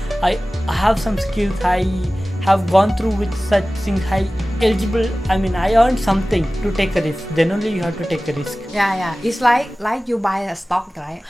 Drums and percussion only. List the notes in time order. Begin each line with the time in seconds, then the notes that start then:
0.11 closed hi-hat
0.33 closed hi-hat
0.54 closed hi-hat
0.75 kick, closed hi-hat
0.97 snare, closed hi-hat
1.18 kick, closed hi-hat
1.25 cross-stick, closed hi-hat
1.33 closed hi-hat
1.40 closed hi-hat
1.51 cross-stick
1.61 closed hi-hat
1.82 kick, closed hi-hat
2.04 kick, closed hi-hat
2.25 closed hi-hat
2.47 closed hi-hat
2.68 snare, closed hi-hat
2.89 kick, closed hi-hat
3.01 cross-stick
3.11 closed hi-hat
3.32 cross-stick, closed hi-hat
3.54 closed hi-hat
3.75 closed hi-hat
3.96 closed hi-hat
4.18 kick, closed hi-hat
4.39 snare, closed hi-hat
4.61 closed hi-hat
4.72 cross-stick
4.82 closed hi-hat
4.93 cross-stick
5.03 closed hi-hat
5.25 kick, closed hi-hat
5.47 kick, closed hi-hat
5.68 closed hi-hat
5.90 closed hi-hat
6.11 snare, closed hi-hat
6.32 kick, closed hi-hat
6.44 cross-stick
6.54 closed hi-hat
6.75 cross-stick, closed hi-hat
6.97 closed hi-hat
7.18 closed hi-hat
7.39 closed hi-hat
7.61 closed hi-hat
7.83 snare, closed hi-hat
8.04 closed hi-hat
8.11 closed hi-hat
8.15 cross-stick, closed hi-hat
8.26 closed hi-hat
8.37 cross-stick
8.47 closed hi-hat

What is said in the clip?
i have some skills. I have gone through with such things. I eligible i mean i earned something to take a risk then only you have to take a risk Yeah, yeah. It's like like you buy a stock, right?